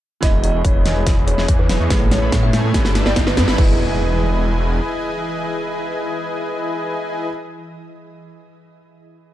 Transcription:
0.21 E1 E3 B3 E4 G#4 B4 D#5 G#5, kick, snare, closed hi-hat, riser
0.44 D#5, closed hi-hat
0.54 E1 E4 G#4 B4 D#5 C#6
0.65 E1 C#5, kick, closed hi-hat
0.86 E1 E4 G#4 B4 D#5 G#5, snare, closed hi-hat
0.96 E1 E4 G#4 B4 D#5 G#5
1.07 E1 E4 G#4 D#5, kick, snare, closed hi-hat
1.17 E1 E4 G#4 B4 D#5 B5
1.28 C#5, closed hi-hat
1.38 E1 E4 G#4 B4 D#5 G#5, snare
1.48 E2 G#4 G#5, kick, closed hi-hat
1.59 B4
1.69 E1 E4 G#4 B4 D#5 G#5, snare, closed hi-hat
1.80 E2 E4 G#4 B4 D#5 C#6
1.88 A1 A3 E4 G#4 C#5, kick, snare, closed hi-hat
2.11 C#5, snare, closed hi-hat
2.22 A1 E4 G#4 A4 C#5 B5
2.32 A2 E4 G#4 A4 C#5 A5, kick, snare, closed hi-hat
2.43 E5
2.53 A2 E4 G#4 A4 C#5 G#5, snare, closed hi-hat
2.64 A2 E4 G#4 A4 C#5 G#5
2.72 G1 G3 E4 A4 B4 D5 G5, kick, snare, closed hi-hat
2.76 B4
2.85 G1 E4 A4 B4 D5 A5, snare
2.95 snare, closed hi-hat
3.06 G1 E4 A4 B4 D5 G5, snare
3.16 G1 E4 A4 B4 D5, kick, snare, closed hi-hat
3.27 B4, snare
3.37 G2 E4 A4 B4 D5 G5, snare, closed hi-hat
3.48 G1 E4 A4 B4 D5 B5, snare
3.55 E1 E3 E4 G#4 B4 D#5 G#5, kick, crash, impact
3.59 G#4 D#5

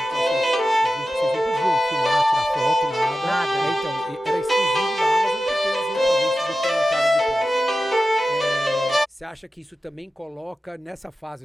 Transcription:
Already playing: G4 B4
0.09 A2 E3 G3 C4 E4 A4 B4
0.26 C5
0.42 B4
0.53 G4 A4
0.57 G3 C4 E4 A4
0.84 B4
1.06 G3 C4 E4 A4 C5
1.34 A4
1.53 D3 A3 D4 F#4 A4 B4
2.03 A3 D4 F#4 A4 D5
2.31 A3 D4 F#4 A4 D5
2.49 C5
2.53 A3 D4 F#4 A4 B4
2.79 A3 D4 F#4 A4
2.91 A4
3.01 G3 D4 G4 B4
3.50 G3 D4 G4 B4
3.77 G3 D4 G4 B4
3.99 G3 D4 G4 B4
4.24 G3 D4 G4 A4 B4
4.48 G3 D4 G4 B4
4.75 G4
4.96 G3 D4 G4 A4 B4
5.24 B4
5.44 G3 D4 G4 B4 D5
5.72 G3 D4 G4 B4
5.94 A2 E3 A3 C4 E4 C5
6.38 D5
6.43 A3 C4 E4 C5
6.63 E5
6.69 A3 C4 E4 C5 D5
6.91 A3 C4 E4 C5 E5
7.17 A3 C4 E4 A4 B4 C5
7.23 A4
7.41 C3 E3 G3 C4 E4 B4
7.68 G4
7.91 G3 C4 E4 A4 C5
8.18 B4
8.40 G3 C4 E4 C5 D5
8.65 G3 C4 E4 C5 D5
8.72 C5
8.89 D3 A3 D4 F#4 D5

